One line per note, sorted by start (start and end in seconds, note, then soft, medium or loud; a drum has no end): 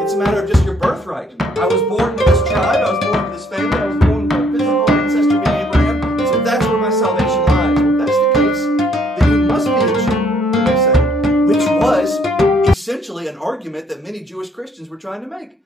0.00 0.68 G4 medium
0.25 darbuka tek medium
0.25 frame drum medium
0.54 frame drum medium
0.54 darbuka dum medium
0.83 darbuka tek medium
0.83 frame drum medium
1.40 darbuka tek medium
1.40 frame drum medium
1.56 1.70 A4 medium
1.70 2.17 A#4 medium
1.99 darbuka tek medium
1.99 frame drum medium
2.18 2.28 C5 medium
2.18 2.20 D5 medium
2.26 2.46 D5 medium
2.26 frame drum medium
2.26 darbuka dum medium
2.46 2.49 F5 medium
2.50 2.62 D#5 medium
2.55 darbuka tek medium
2.55 frame drum medium
2.63 2.73 F5 medium
2.73 2.85 D#5 medium
2.86 3.00 D5 medium
3.01 3.60 D5 loud
3.13 darbuka tek medium
3.13 frame drum medium
3.58 4.72 D4 medium
3.72 darbuka tek medium
3.72 frame drum medium
4.01 darbuka dum medium
4.01 frame drum medium
4.31 darbuka tek medium
4.31 frame drum medium
4.59 4.89 C4 medium
4.59 4.67 C5 medium
4.66 4.73 D5 medium
4.73 4.89 C5 medium
4.87 5.32 D4 medium
4.87 5.48 D5 medium
4.87 darbuka tek medium
4.87 frame drum medium
5.17 darbuka ka soft
5.30 5.46 F4 medium
5.45 5.72 D#4 medium
5.45 5.66 D#5 medium
5.45 darbuka tek medium
5.45 frame drum medium
5.68 5.75 D#5 medium
5.73 6.19 D4 medium
5.73 6.64 D5 medium
5.73 frame drum medium
6.03 frame drum medium
6.19 6.33 C4 medium
6.33 6.61 A#3 medium
6.60 7.04 A3 medium
6.60 7.52 A4 medium
6.60 frame drum medium
7.05 7.20 A#3 medium
7.19 7.49 C4 medium
7.19 frame drum medium
7.47 8.03 D4 medium
7.47 7.56 D5 medium
7.47 frame drum medium
7.57 7.63 C5 medium
7.62 7.91 D5 medium
7.76 frame drum medium
7.92 8.07 D5 medium
8.07 8.36 C4 medium
8.07 8.36 C5 medium
8.35 8.80 D4 medium
8.35 8.42 D5 medium
8.35 frame drum medium
8.43 8.49 D#5 medium
8.50 8.77 D5 medium
8.79 8.92 F4 medium
8.79 9.17 F5 medium
8.93 9.22 D#4 medium
9.16 9.23 D#5 medium
9.21 9.67 D4 medium
9.21 9.82 D5 medium
9.21 frame drum medium
9.50 frame drum medium
9.66 9.80 C4 medium
9.79 9.87 A#3 medium
9.79 9.92 A#4 medium
9.88 9.94 A3 medium
9.94 10.09 A#3 medium
9.94 10.09 A#4 medium
10.08 10.54 A3 medium
10.08 10.16 A4 medium
10.08 frame drum medium
10.17 10.25 A#4 medium
10.24 10.32 A4 medium
10.32 10.40 A#4 medium
10.40 10.67 A4 medium
10.53 10.67 A#3 medium
10.66 10.96 C4 medium
10.66 10.93 C5 medium
10.66 frame drum medium
10.94 11.23 D4 medium
10.94 11.22 D5 medium
10.94 frame drum medium
11.23 11.53 D4 medium
11.23 11.53 D5 medium
11.23 frame drum medium
11.51 11.60 D#4 medium
11.51 11.65 D#5 medium
11.60 11.66 F4 medium
11.66 12.24 D#4 medium
11.66 12.08 D#5 medium
11.81 frame drum medium
12.10 12.25 D#5 medium
12.24 12.39 F4 medium
12.24 12.69 F5 medium
12.39 12.65 G4 medium
12.39 frame drum medium
12.66 12.74 G4 loud
12.66 12.74 G5 medium
12.66 frame drum medium
12.66 darbuka dum medium